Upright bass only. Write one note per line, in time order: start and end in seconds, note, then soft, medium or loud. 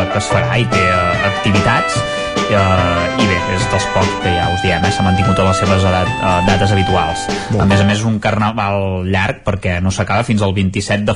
0.00 0.12 D2 medium
0.32 0.66 B1 medium
0.72 1.07 A1 medium
1.13 1.76 G1 medium
1.96 2.58 D2 medium
2.78 3.40 C2 medium
3.60 4.22 G1 medium
4.43 5.05 G1 medium
5.25 5.87 D2 medium
6.06 6.69 C2 medium
6.88 7.51 G1 loud
7.71 7.90 G1 medium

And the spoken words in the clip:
que es farà i té uh, activitats Uh, i bé, és dels pocs que ja us diem, eh, s'ha mantingut a les seves edat, uh, dates habituals. Molt a més a més un carnaval llarg perquè no s'acaba fins al 27 de